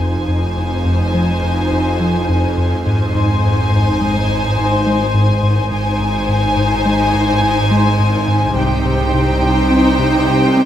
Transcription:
0.00 F1 F2 D#4 C5 G#5
0.28 F2
0.57 F2
0.86 F2
1.14 F3
1.43 F2
1.72 F2
2.00 F3
2.29 F2
2.58 F2
2.85 G#1 G#2 D#4 C5 G#5
3.15 G#2 C6
3.43 G#2
3.72 G#2
4.01 G#3
4.29 G#2
4.57 G#2 C5 C6
4.86 G#3
5.14 G#2
5.43 G#2
5.71 G#1 G#2 D#4 C5 G#5
6.00 G#2
6.29 G#2
6.57 G#2
6.86 G#3
7.14 G#2
7.43 G#2
7.71 G#3 C6
7.99 G#2
8.28 G#2
8.56 C2 C3 D#4 C5 G5
8.85 C3
9.14 C3
9.43 C3
9.71 C4
9.99 C3
10.28 C3
10.57 C4

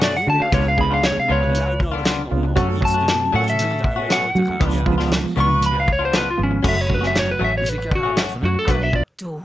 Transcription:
Already playing: F#2
0.01 D3 A3 C#4 F#4 D5, snare, closed hi-hat
0.17 F#5
0.26 D3 A3 C#4 D4 F#4 A5, muted clean electric guitar stroke
0.40 F#4 C#5 F5, muted clean electric guitar stroke, muted fingered electric bass stroke
0.52 C#2 C#3 G#3 B3 D4 F4 B4 C#5, kick, closed hi-hat
0.65 F5, muted clean electric guitar stroke
0.78 G#3 B3 D4 G#4 B5, kick
0.91 B3 D4 F4 F5
1.03 C#5, muted clean electric guitar stroke, snare, closed hi-hat
1.16 F5, muted clean electric guitar stroke, muted fingered electric bass stroke
1.28 C#2 C#3 B3 D4 F4 B4 C#5
1.42 muted clean electric guitar stroke
1.55 closed hi-hat
1.67 muted clean electric guitar stroke
1.79 muted clean electric guitar stroke, kick
1.92 B3 D4 F4
2.05 C#3 B3 D4 F4, snare, closed hi-hat
2.30 C#2 G#3 B3 D4 F4, muted clean electric guitar stroke
2.43 F4 B4, muted clean electric guitar stroke
2.56 F#2 F#3 A3 C#4 F#4 A4, kick, closed hi-hat
2.69 muted clean electric guitar stroke
2.81 F#3 A3 C#4 F#4, kick
2.85 A5
2.94 A3 C#4 F#4
3.07 muted clean electric guitar stroke, snare, closed hi-hat
3.20 muted clean electric guitar stroke
3.33 A2 F#3 A3 C#4 F#4 A4 F#5
3.46 E5, muted clean electric guitar stroke
3.59 closed hi-hat
3.71 muted clean electric guitar stroke
3.83 muted clean electric guitar stroke, kick
3.96 A3 C#4 F#4
4.09 F#3 A3 C#4 F#4 F#5, snare, closed hi-hat
4.35 F#3 A3 C#4 F#4, muted clean electric guitar stroke
4.48 F#4 B4, muted clean electric guitar stroke, muted fingered electric bass stroke
4.60 C#2 C#3 F3 G#3 B3 D4 F4 B4, kick, closed hi-hat
4.73 muted clean electric guitar stroke
4.86 F3 G#3 B3 F4, kick
4.98 B3 D4 F4, snare
5.12 snare, closed hi-hat
5.24 muted clean electric guitar stroke, muted fingered electric bass stroke
5.36 C#2 C#3 B3 D4 F4 B4
5.40 C#6
5.49 muted clean electric guitar stroke
5.62 closed hi-hat
5.66 B5
5.74 muted clean electric guitar stroke
5.80 F5
5.87 muted clean electric guitar stroke, kick
5.92 C#5
5.99 B3 D4 F4
6.05 C5
6.12 C#3 B3 D4 F4, snare, closed hi-hat
6.17 B4
6.30 F4
6.38 G#1 F3 G#3 B3 F4, muted clean electric guitar stroke
6.43 C#4
6.51 F4 B4, muted clean electric guitar stroke
6.63 F#1 F#3 A3 C#4 F#4, kick, crash
6.69 E5
6.76 muted clean electric guitar stroke
6.81 C#5
6.89 F#3 A3 C#4 F#4, kick
6.94 B4
7.01 A3 C#4 F#4, snare
7.07 E5
7.15 muted clean electric guitar stroke, snare, closed hi-hat
7.19 C#5
7.27 muted clean electric guitar stroke
7.31 B4
7.39 A1 F#3 A3 C#4 F#4
7.44 E5
7.53 muted clean electric guitar stroke
7.58 C#5
7.66 B4, closed hi-hat
7.78 muted clean electric guitar stroke
7.91 muted clean electric guitar stroke, kick
7.95 F#4
8.03 A3 C#4 F#4
8.16 F#3 A3 C#4 F#4, snare, closed hi-hat
8.41 F#2 F#3 A3 C#4 F#4, muted clean electric guitar stroke
8.54 muted clean electric guitar stroke, muted fingered electric bass stroke
8.59 A4
8.67 B1 B2 F#3 B3 D4 F#4 B4, kick, closed hi-hat
8.80 E5, muted clean electric guitar stroke
8.93 F#3 B3 D4 F4 D5, kick

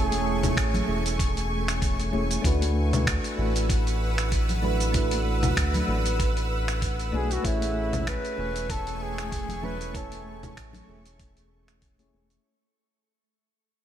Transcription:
Already playing: E1 A3 C#4 E4 G#4 C#5 G#5 C#6
0.12 open hi-hat, high conga, cabasa
0.43 open hi-hat, low conga, cabasa
0.57 A1, finger snap, kick, open hi-hat, cabasa
0.74 open hi-hat, low conga, cabasa
0.86 E1 A3 C#4 E4 G#4, high conga
0.91 C#5
1.06 open hi-hat, cabasa
1.19 kick, open hi-hat, cabasa
1.37 open hi-hat, cabasa
1.68 finger snap, open hi-hat, cabasa
1.82 kick, open hi-hat, cabasa
2.00 open hi-hat, cabasa
2.12 E1 A3 C#4 E4 G#4 C#5, high conga
2.31 open hi-hat, cabasa
2.42 D2 A3 D4 E4 F#4 B4 F#5 E6, kick, open hi-hat, cabasa
2.47 B4
2.62 open hi-hat, high conga, cabasa
2.93 open hi-hat, low conga, cabasa
3.07 finger snap, kick, open hi-hat, cabasa
3.24 open hi-hat, cabasa
3.36 A1 A3 D4 E4 F#4, high conga
3.41 B4
3.56 open hi-hat, cabasa
3.70 kick, open hi-hat, cabasa
3.87 open hi-hat, cabasa
4.18 finger snap, cabasa
4.32 kick, open hi-hat, cabasa
4.49 open hi-hat, low conga, cabasa
4.62 A3 D4 E4 F#4 B4, low conga
4.80 open hi-hat, cabasa
4.92 A3 D4 E4 F#4, kick, open hi-hat, cabasa
4.97 B4
5.11 open hi-hat, high conga, cabasa
5.43 open hi-hat, low conga, cabasa
5.57 D2, finger snap, kick, open hi-hat, cabasa
5.74 open hi-hat, low conga, cabasa
5.86 A1 A3 D4 E4 F#4, high conga
5.91 B4
6.06 open hi-hat, cabasa
6.20 kick, open hi-hat, cabasa
6.37 open hi-hat, cabasa
6.68 finger snap, cabasa
6.82 kick, open hi-hat, cabasa
7.00 open hi-hat, cabasa
7.12 B1 A3 D4 E4 F#4 G#4 B4, high conga
7.31 F#4, open hi-hat, cabasa
7.42 A1 A3 C#4 E4 G#4 G#5 C#6, kick, open hi-hat, cabasa
7.47 C#5
7.61 open hi-hat, high conga, cabasa
7.93 open hi-hat, low conga, cabasa
8.07 B4, finger snap, kick, open hi-hat, cabasa
8.25 open hi-hat, cabasa
8.36 E1 A3 C#4 E4 G#5, high conga
8.41 C#5
8.56 open hi-hat, cabasa
8.70 A4, kick, open hi-hat, cabasa
8.87 open hi-hat, cabasa
9.02 G#4
9.18 finger snap, cabasa
9.32 kick, open hi-hat, cabasa
9.49 open hi-hat, low conga, cabasa
9.62 A3 C#4 E4 G#4 B4 C#5, low conga
9.81 open hi-hat, cabasa
9.92 A3 C#4 E4 A4 G#5, kick, open hi-hat, cabasa
9.97 C#5
10.12 open hi-hat, high conga, cabasa
10.43 open hi-hat, low conga, cabasa
10.57 A1, finger snap, kick, open hi-hat, cabasa
10.73 open hi-hat, low conga, cabasa
10.86 E1 A3 C#4 E4 G#4, high conga
10.90 C#5
11.06 open hi-hat, cabasa
11.20 kick, open hi-hat, cabasa
11.37 open hi-hat, cabasa
11.68 finger snap, cabasa
11.82 kick, open hi-hat, cabasa
11.98 A3 C#4 E4 G#4 C#5, open hi-hat, high conga, cabasa
12.13 E1, high conga
12.30 open hi-hat, cabasa

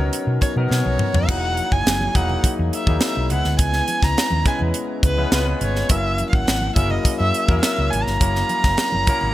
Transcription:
Already playing: F#3 B3 C#4 D#4 A#4 C#5
0.12 closed hi-hat, muted conga
0.27 B2
0.41 C#5, kick, closed hi-hat
0.56 B2 F#3 B3 C#4 D#4 A#4, high conga
0.70 B2 C#5, snare
0.85 B1, muted conga, high conga
0.99 mid tom, low conga
1.14 F2, floor tom
1.28 E1 F#3 A#3 D#4 E4 G#4 F#5, kick, splash, muted conga
1.43 muted conga
1.57 closed hi-hat, high conga
1.72 F#1 G#5, kick
1.86 F#1, snare, closed hi-hat, muted conga
2.01 high conga
2.15 E1 F#3 A#3 D#4 E4 G#4 F#5, kick, closed hi-hat, low conga
2.29 low conga
2.44 muted fingered electric bass stroke, kick, closed hi-hat
2.58 E2, muted conga
2.73 E5, closed hi-hat
2.87 D#2 F#3 A#3 D#4 E4 G#4, kick, high conga
3.01 E5, snare, closed hi-hat, muted conga
3.16 B1, muted conga
3.30 C#2 G#3 B3 C#4 E4 B4 F#5, closed hi-hat, low conga
3.44 D2, snare
3.59 C#2 G#5, kick, closed hi-hat, muted conga
3.73 snare, muted conga
3.88 closed hi-hat, high conga
4.03 C#2 A#5, kick, snare
4.17 snare, closed hi-hat, muted conga
4.30 D#2, high conga
4.45 G#3 B3 C#4 E4 B4 G#5, kick, closed hi-hat, low conga
4.59 E2, low conga
4.74 closed hi-hat
5.03 C#2 B4, kick, closed hi-hat
5.17 G#3 B3 C#4 E4 B4, high conga
5.31 C#2 G#3 B3 C#4 E4 B4, snare, closed hi-hat
5.38 F4
5.46 muted conga
5.61 G1 C#5, closed hi-hat, low conga
5.76 snare
5.89 F#1 F#3 A#3 C#4 E4 A#4 E5, kick, closed hi-hat, muted conga
6.18 closed hi-hat, high conga
6.29 G#1 F5, kick
6.35 F#5
6.47 G#1, snare, closed hi-hat, muted conga
6.61 high conga
6.75 F#1 F#3 A#3 C#4 E4 G#4 E5, kick, closed hi-hat, low conga
6.83 A#4
6.90 D#5, low conga
7.04 muted fingered electric bass stroke, kick, closed hi-hat, muted conga
7.18 F#2 E5
7.34 closed hi-hat
7.48 E2 F#3 A#3 C#4 E4 A#4, kick, high conga
7.62 E5, snare, closed hi-hat
7.78 C#2
7.90 G#1 G#5, closed hi-hat, low conga
8.04 G1 A#5, snare
8.20 F#1 F#3 A#3 C#4 E4 A#4, kick, closed hi-hat, muted conga
8.35 snare
8.49 closed hi-hat, high conga
8.64 F#1, kick, snare
8.78 snare, closed hi-hat, muted conga
8.92 F#1, high conga
9.07 F#3 A#3 C#4 E4 A#4, kick, closed hi-hat, low conga
9.21 G#1, low conga

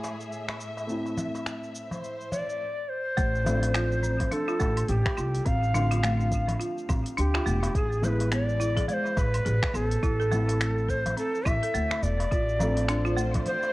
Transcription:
Already playing: A2 G#3 B3 E4 G#4 E5
0.04 darbuka tek, shaker
0.21 shaker
0.32 shaker
0.49 finger snap, darbuka tek, shaker
0.61 shaker
0.77 darbuka ka, shaker
0.87 A3 C4, shaker
0.91 E4
1.06 darbuka ka, shaker
1.17 darbuka dum, shaker
1.35 darbuka ka, shaker
1.46 finger snap, shaker
1.63 shaker
1.75 shaker
1.91 C5, darbuka ka, darbuka dum, shaker
2.04 shaker
2.21 shaker
2.32 D5, darbuka dum, shaker
2.50 shaker
2.89 C5
3.17 A1 A3, kick, open hi-hat, shaker
3.35 shaker
3.44 F3 A3 C4 D4, darbuka tek, darbuka dum, shaker
3.49 A4
3.63 open hi-hat, darbuka ka, shaker
3.74 F4, finger snap, open hi-hat, shaker
3.92 shaker
4.03 C4, shaker
4.20 kick, open hi-hat, darbuka ka, darbuka dum, shaker
4.31 D4 A4, open hi-hat, darbuka dum, shaker
4.48 F4, darbuka ka, shaker
4.60 A1 A3, kick, darbuka tek, shaker
4.77 open hi-hat, low woodblock, shaker
4.89 A1 G4, open hi-hat, shaker
5.06 finger snap, kick, darbuka tek, shaker
5.17 C2 F4, low woodblock, shaker
5.35 open hi-hat, shaker
5.46 A1 C4 F5, kick, open hi-hat, shaker
5.63 shaker
5.73 D3 F3 A3 C4 D4 F4, darbuka dum, shaker
5.91 F4, open hi-hat, darbuka ka, shaker
6.03 A3, finger snap, open hi-hat, shaker
6.21 shaker
6.32 kick, shaker
6.48 open hi-hat, darbuka ka, darbuka dum, shaker
6.60 F4, open hi-hat, shaker
6.78 shaker
6.89 A1 C4, kick, darbuka dum, low woodblock, shaker
7.06 open hi-hat, shaker
7.17 D2 D4 G4, open hi-hat, shaker
7.34 F4, finger snap, darbuka tek, shaker
7.46 E1 A3, shaker
7.63 open hi-hat, darbuka tek, shaker
7.75 A1 G#4, kick, open hi-hat, shaker
7.92 shaker
8.02 G#3 B3 E4 G#4 C5, darbuka tek, darbuka dum, shaker
8.08 B4
8.20 open hi-hat, darbuka ka, shaker
8.32 B3 D5, finger snap, open hi-hat, shaker
8.49 shaker
8.60 E4, shaker
8.76 G#4, kick, open hi-hat, darbuka ka, darbuka dum, shaker
8.88 G#3 D5, open hi-hat, darbuka dum, shaker
8.93 C5
9.06 darbuka ka, shaker
9.17 A1 B4, kick, darbuka tek, shaker
9.34 open hi-hat, low woodblock, shaker
9.45 A1 G#4, open hi-hat, shaker
9.63 finger snap, kick, darbuka tek, shaker
9.74 A1 B3 A4, low woodblock, shaker
9.92 open hi-hat, shaker
10.03 A1 E4, kick, open hi-hat, shaker
10.20 A4, shaker
10.30 A3 C4, darbuka dum, shaker
10.34 E4
10.48 open hi-hat, darbuka ka, shaker
10.61 finger snap, open hi-hat, shaker
10.78 shaker
10.88 A4 C5, kick, shaker
11.06 open hi-hat, darbuka ka, darbuka dum, shaker
11.17 C4 A4, open hi-hat, shaker
11.35 shaker
11.45 A1 E4 E5, kick, darbuka dum, low woodblock, shaker
11.63 A4, open hi-hat, shaker
11.74 D2 A3, open hi-hat, shaker
11.91 finger snap, darbuka tek, shaker
12.03 E1 D5, shaker
12.20 open hi-hat, darbuka tek, shaker
12.31 A1 F4, kick, open hi-hat, shaker
12.49 shaker
12.59 F3 A3 C4 D4, darbuka tek, darbuka dum, shaker
12.63 A4
12.72 C5
12.77 open hi-hat, darbuka ka, shaker
12.89 D4, finger snap, open hi-hat, shaker
13.05 F4, shaker
13.17 A3, shaker
13.34 D5, kick, open hi-hat, darbuka ka, darbuka dum, shaker
13.46 C5, open hi-hat, darbuka dum, shaker
13.63 darbuka ka, shaker

